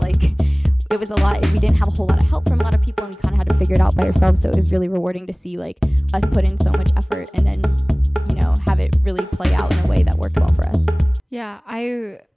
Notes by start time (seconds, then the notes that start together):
0.02 C#2, kick, shaker
0.14 kick, shaker
0.28 shaker
0.39 C#2, open hi-hat, shaker
0.54 shaker
0.65 kick, shaker
0.80 shaker
0.91 cross-stick, open hi-hat, shaker
1.05 shaker
1.17 C2, kick, snare, shaker
1.31 cross-stick, shaker
1.43 D#2, snare, open hi-hat, shaker
1.57 A#1, shaker
1.69 D#2, kick, shaker
1.83 shaker
1.95 open hi-hat, shaker
2.09 D#2, kick, cross-stick, shaker
2.20 kick, shaker
2.35 shaker
2.46 D#2, open hi-hat, shaker
2.60 cross-stick, shaker
2.72 kick, shaker
2.87 shaker
2.98 cross-stick, open hi-hat, shaker
3.12 shaker
3.24 C#2, kick, shaker
3.39 shaker
3.50 C#2, cross-stick, open hi-hat, shaker
3.64 shaker
3.76 D#2, kick, shaker
3.90 shaker
4.02 cross-stick, open hi-hat, shaker
4.16 D#2, kick, shaker
4.27 kick, shaker
4.42 shaker
4.53 D#2, open hi-hat, shaker
4.68 shaker
5.83 C#2, kick, shaker
5.97 shaker
6.09 open hi-hat, shaker
6.23 C#2, kick, cross-stick, shaker
6.34 kick, shaker
6.49 shaker
6.60 C#2, open hi-hat, shaker
6.74 cross-stick, shaker
6.86 kick, shaker
7.01 shaker
7.12 cross-stick, open hi-hat, shaker
7.26 shaker
7.38 C2, kick, shaker
7.53 shaker
7.64 C2, cross-stick, open hi-hat, shaker
7.78 shaker
7.90 C#2, kick, shaker
8.04 shaker
8.16 cross-stick, open hi-hat, shaker
8.30 C#2, kick, shaker
8.41 kick, shaker
8.55 shaker
8.67 C#2, open hi-hat, shaker
8.82 shaker
8.93 kick, shaker
9.08 shaker
9.19 cross-stick, open hi-hat, shaker
9.33 shaker
9.45 C2, kick, snare, shaker
9.59 cross-stick, shaker
9.70 D#2, snare, open hi-hat, shaker
9.85 A#1, shaker
9.96 D#2, kick, shaker
10.11 shaker
10.23 open hi-hat, shaker
10.36 D#2, kick, cross-stick, shaker
10.48 kick, shaker
10.62 shaker
10.74 D#2, open hi-hat, shaker
10.88 cross-stick, shaker
11.00 kick, shaker
11.15 shaker